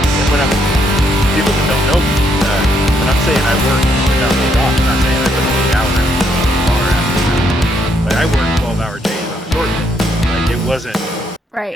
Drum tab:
CC |x---------------|----------------|x---------------|----------------|
HH |--o-o-o-o-o-o-o-|o-o-o-o-o-o-o-o-|--o-o-o-o-o-o-o-|o-o-o-o-o-o-----|
SD |----o-------o---|----o-------o---|----o-------o---|----o-------o---|
T1 |----------------|----------------|----------------|-------------o--|
T2 |----------------|----------------|----------------|--------------o-|
FT |----------------|----------------|----------------|---------------o|
BD |o-o---o-o-o-----|o-o---o-o-o-----|o-o---o-o-o-----|o-o---o-o-o-----|

CC |----------------|----------------|
HH |o---o---o---o---|o---o---o---o---|
SD |----o-------o---|----o-------o---|
T1 |----------------|----------------|
T2 |----------------|----------------|
FT |----------------|----------------|
BD |o-----o-o-------|o-----o-o-------|